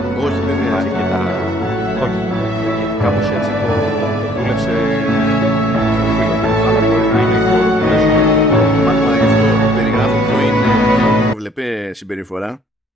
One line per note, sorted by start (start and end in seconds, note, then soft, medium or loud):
0.00 0.12 F#1 medium
0.00 0.22 F#1 medium
0.00 0.22 F#2 medium
0.00 0.18 B2 medium
0.00 0.60 A3 soft
0.00 0.21 B3 medium
0.00 0.60 F#4 soft
0.00 0.21 A4 soft
0.00 0.17 B4 medium
0.00 0.23 B4 medium
0.00 0.60 C#5 medium
0.05 0.22 F#5 soft
0.21 0.84 F#1 medium
0.21 0.56 F#1 medium
0.21 0.56 F#2 medium
0.21 0.92 C#3 medium
0.21 0.47 C#3 medium
0.21 0.48 A3 medium
0.21 0.84 C#4 medium
0.21 0.38 F#4 medium
0.21 0.59 A4 medium
0.21 0.37 C#5 soft
0.21 0.91 C#5 medium
0.21 0.90 C#5 medium
0.21 0.93 C#5 medium
0.21 0.39 A5 medium
0.38 0.56 A4 soft
0.38 0.58 F#5 soft
0.56 0.90 A3 soft
0.56 0.74 F#4 medium
0.56 0.89 F#4 soft
0.56 0.74 C#5 soft
0.56 0.94 C#5 medium
0.56 0.90 C#5 soft
0.56 0.75 A5 soft
0.74 0.91 A4 soft
0.74 0.93 F#5 medium
0.86 0.92 G#4 medium
0.86 1.07 C#5 medium
0.91 1.52 F#1 medium
0.91 1.26 F#3 medium
0.91 1.07 F#4 medium
0.91 1.60 B4 medium
0.91 1.23 F#5 medium
0.91 1.26 F#5 medium
0.91 1.29 F#5 medium
0.91 1.08 A5 medium
0.95 1.26 F#1 medium
0.95 1.27 F#2 medium
0.95 1.27 F#4 medium
1.08 1.25 A4 medium
1.08 1.27 F#5 medium
1.24 1.60 E3 medium
1.24 1.61 E4 medium
1.24 1.42 F#4 soft
1.24 1.42 C#5 medium
1.24 1.61 E5 medium
1.24 1.59 E5 medium
1.24 1.64 E5 medium
1.24 1.43 A5 medium
1.29 1.58 A3 medium
1.29 1.58 F#4 soft
1.29 1.59 C#5 medium
1.42 1.60 A4 soft
1.42 1.61 F#5 soft
1.59 2.22 A1 medium
1.59 1.95 A1 medium
1.59 1.95 A2 medium
1.59 1.85 C#3 medium
1.59 2.31 F#3 medium
1.59 1.85 A3 medium
1.59 1.76 E4 medium
1.59 2.31 F#4 medium
1.59 1.97 A4 medium
1.59 1.76 C#5 medium
1.59 2.30 F#5 medium
1.59 2.05 F#5 medium
1.59 2.07 F#5 medium
1.59 1.77 A5 medium
1.77 1.95 A4 soft
1.77 1.95 E5 soft
1.77 1.97 E5 medium
1.94 2.27 A3 soft
1.94 2.12 E4 medium
1.94 2.27 E4 soft
1.94 2.30 B4 medium
1.94 2.12 C#5 medium
1.94 2.27 C#5 medium
1.94 2.13 A5 soft
2.12 2.29 A4 medium
2.12 2.30 E5 medium
2.12 2.31 E5 medium
2.29 2.64 A1 medium
2.29 2.91 A1 medium
2.29 2.64 A2 medium
2.29 2.99 E3 medium
2.29 2.46 E4 medium
2.29 3.00 E4 medium
2.29 2.46 C#5 soft
2.29 2.65 C#5 medium
2.29 2.98 E5 medium
2.29 2.99 E5 medium
2.29 2.47 A5 medium
2.47 2.64 A4 medium
2.47 2.64 E5 soft
2.47 2.66 E5 medium
2.63 2.96 A3 soft
2.63 2.82 E4 medium
2.63 2.96 E4 medium
2.63 3.00 A4 medium
2.63 2.82 C#5 medium
2.63 2.96 C#5 medium
2.63 2.82 A5 soft
2.80 2.99 A4 medium
2.80 2.98 E5 medium
2.80 2.99 E5 soft
2.97 3.60 G#1 medium
2.97 3.33 G#1 medium
2.97 3.33 G#2 medium
2.97 4.34 D3 medium
2.97 3.24 E3 medium
2.97 3.24 B3 medium
2.97 3.14 G#4 medium
2.97 4.11 B4 medium
2.97 3.14 B4 medium
2.97 4.34 D5 medium
2.97 4.33 D5 medium
2.97 4.35 D5 medium
2.97 3.14 G#5 medium
3.01 4.16 D4 medium
3.15 3.31 G#4 medium
3.15 3.32 B4 medium
3.15 3.32 E5 medium
3.31 3.65 B3 medium
3.31 3.65 E4 soft
3.31 3.49 G#4 medium
3.31 3.49 B4 medium
3.31 3.49 G#5 medium
3.36 3.66 E5 medium
3.48 3.65 G#4 medium
3.48 3.66 B4 medium
3.48 3.67 E5 medium
3.65 4.28 G#1 medium
3.65 4.01 G#1 medium
3.65 3.83 G#4 medium
3.65 3.82 B4 medium
3.65 3.82 G#5 medium
3.69 4.02 G#2 medium
3.83 4.00 G#4 medium
3.83 4.00 B4 medium
3.83 4.01 E5 medium
4.00 4.32 B3 medium
4.00 4.33 E4 medium
4.00 4.18 G#4 medium
4.00 4.18 B4 medium
4.00 4.33 E5 medium
4.00 4.18 G#5 medium
4.19 4.36 G#4 medium
4.19 4.36 B4 medium
4.19 4.36 E5 medium
4.33 4.97 A1 medium
4.33 5.72 C#3 medium
4.33 4.38 D4 medium
4.33 5.75 C#5 medium
4.33 5.77 C#5 medium
4.33 4.73 C#5 medium
4.33 5.72 C#5 medium
4.37 4.71 A1 medium
4.37 4.71 A2 medium
4.37 4.61 E3 medium
4.37 4.61 C#4 medium
4.37 5.76 C#4 loud
4.37 4.53 E4 medium
4.37 4.53 C#5 medium
4.37 4.53 A5 medium
4.52 4.71 A4 medium
4.52 4.70 E5 medium
4.52 4.71 E5 medium
4.70 5.04 C#4 medium
4.70 4.88 E4 medium
4.70 5.04 E4 medium
4.70 5.05 A4 medium
4.70 4.88 C#5 medium
4.70 4.88 A5 medium
4.74 5.04 C#5 medium
4.88 5.06 A4 medium
4.88 5.06 E5 medium
5.06 5.67 A1 medium
5.06 5.41 A1 medium
5.06 5.41 A2 medium
5.06 5.22 E4 medium
5.06 5.22 C#5 medium
5.06 5.77 E5 medium
5.06 5.22 A5 medium
5.23 5.41 A4 medium
5.23 5.40 E5 medium
5.40 5.72 C#4 medium
5.40 5.57 E4 medium
5.40 5.72 E4 medium
5.40 5.58 C#5 medium
5.40 5.73 C#5 medium
5.40 5.58 A5 medium
5.56 5.74 A4 medium
5.56 5.74 E5 medium
5.73 6.08 A1 medium
5.73 6.36 A1 medium
5.73 6.08 A2 medium
5.73 6.44 E3 medium
5.73 5.99 E3 medium
5.73 5.99 C#4 medium
5.73 5.90 E4 medium
5.73 6.45 E4 loud
5.73 5.90 C#5 medium
5.73 6.44 C#5 medium
5.73 6.45 E5 medium
5.73 6.44 E5 medium
5.73 6.46 E5 medium
5.73 5.90 A5 medium
5.90 6.08 A4 medium
5.90 6.08 E5 medium
5.90 6.09 E5 medium
6.07 6.41 C#4 medium
6.07 6.26 E4 medium
6.07 6.41 E4 medium
6.07 6.25 C#5 medium
6.07 6.41 C#5 medium
6.07 6.25 A5 medium
6.24 6.44 A4 medium
6.24 6.43 E5 medium
6.24 6.44 E5 medium
6.41 6.78 A1 medium
6.41 7.06 A1 medium
6.41 6.78 A2 medium
6.41 6.79 A3 medium
6.41 6.60 E4 medium
6.41 6.80 A4 loud
6.41 6.60 C#5 medium
6.41 7.12 C#5 medium
6.41 6.59 A5 medium
6.41 6.79 A5 medium
6.41 6.80 A5 medium
6.58 6.79 A4 medium
6.58 6.77 E5 medium
6.58 6.79 E5 medium
6.76 7.13 E3 medium
6.76 7.11 C#4 medium
6.76 6.96 E4 medium
6.76 7.14 E4 loud
6.76 6.96 C#5 medium
6.76 7.15 E5 medium
6.76 7.14 E5 medium
6.76 6.95 A5 medium
6.81 7.11 E4 medium
6.81 7.12 C#5 medium
6.93 7.13 A4 medium
6.93 7.12 E5 medium
6.93 7.13 E5 medium
7.11 7.73 A1 medium
7.11 7.47 A1 medium
7.11 7.46 A2 medium
7.11 7.80 F#3 medium
7.11 7.37 F#3 medium
7.11 7.36 C#4 medium
7.11 7.28 F#4 medium
7.11 7.79 F#4 loud
7.11 7.28 C#5 medium
7.11 7.47 D#5 medium
7.11 7.80 F#5 medium
7.11 7.80 F#5 loud
7.11 7.81 F#5 loud
7.11 7.28 A5 medium
7.26 7.47 A4 medium
7.26 7.45 F#5 medium
7.45 7.78 C#4 medium
7.45 7.63 F#4 medium
7.45 7.63 C#5 medium
7.45 7.83 C#5 medium
7.45 7.78 C#5 medium
7.45 7.63 A5 medium
7.49 7.78 F#4 medium
7.62 7.80 A4 medium
7.62 7.80 F#5 medium
7.77 8.41 A1 medium
7.77 8.14 A1 medium
7.77 8.48 D#3 loud
7.77 7.96 F#4 medium
7.77 8.14 B4 medium
7.77 7.95 C#5 medium
7.77 8.48 D#5 medium
7.77 8.24 D#5 medium
7.77 7.95 A5 medium
7.82 8.14 A2 medium
7.82 8.51 D#4 loud
7.82 8.25 D#5 loud
7.96 8.14 A4 medium
7.96 8.14 F#5 medium
8.13 8.47 C#4 medium
8.13 8.31 F#4 medium
8.13 8.46 F#4 medium
8.13 9.24 A4 medium
8.13 8.31 C#5 medium
8.13 8.47 C#5 medium
8.13 8.32 A5 medium
8.30 8.49 A4 medium
8.30 8.50 F#5 medium
8.48 9.14 A1 medium
8.48 8.86 A2 medium
8.48 9.90 C#3 medium
8.48 8.76 F#3 medium
8.48 9.92 C#4 loud
8.48 8.76 C#4 medium
8.48 8.66 F#4 medium
8.48 8.66 C#5 medium
8.48 9.88 C#5 medium
8.48 9.92 C#5 loud
8.48 9.95 C#5 medium
8.48 8.66 A5 medium
8.52 8.86 A1 medium
8.66 8.86 A4 medium
8.66 8.85 F#5 medium
8.83 9.19 C#4 medium
8.83 9.04 F#4 medium
8.83 9.19 F#4 medium
8.83 9.04 C#5 medium
8.83 9.03 A5 medium
8.88 9.19 C#5 medium
9.01 9.21 A4 medium
9.01 9.21 F#5 medium
9.20 9.55 A1 medium
9.20 9.85 A1 medium
9.20 9.56 A2 medium
9.20 9.38 F#4 medium
9.20 9.60 G#4 medium
9.20 9.38 C#5 medium
9.20 9.38 A5 medium
9.38 9.57 A4 medium
9.38 9.56 F#5 medium
9.56 9.89 C#4 medium
9.56 9.74 F#4 medium
9.56 10.38 F#4 medium
9.56 9.90 F#4 medium
9.56 9.74 C#5 medium
9.56 9.74 A5 medium
9.60 9.90 C#5 medium
9.74 9.91 A4 medium
9.74 9.92 F#5 medium
9.90 10.55 A1 medium
9.90 10.27 A1 medium
9.90 10.27 A2 medium
9.90 11.33 B2 medium
9.90 10.18 F#3 medium
9.90 11.34 B3 loud
9.90 10.18 C#4 medium
9.90 10.09 A4 medium
9.90 11.32 B4 loud
9.90 11.33 B4 loud
9.90 11.34 B4 loud
9.90 10.08 D#5 medium
9.90 10.07 A5 medium
10.09 10.28 C#5 medium
10.09 10.28 F#5 medium
10.27 10.61 D#4 medium
10.27 10.61 F#4 medium
10.27 10.45 A4 medium
10.27 10.61 C#5 medium
10.27 10.46 D#5 medium
10.27 10.45 A5 medium
10.46 10.64 C#5 medium
10.46 10.64 F#5 medium
10.63 10.99 A1 medium
10.63 11.28 A1 medium
10.63 10.99 A2 medium
10.63 10.81 A4 medium
10.63 10.81 D#5 medium
10.63 11.34 D#5 medium
10.63 10.80 A5 medium
10.82 11.00 C#5 medium
10.82 11.00 F#5 medium
10.99 11.33 D#4 medium
10.99 11.34 F#4 medium
10.99 11.18 A4 medium
10.99 11.34 C#5 medium
10.99 11.17 D#5 medium
10.99 11.18 A5 medium
11.18 11.34 C#5 medium
11.18 11.34 F#5 medium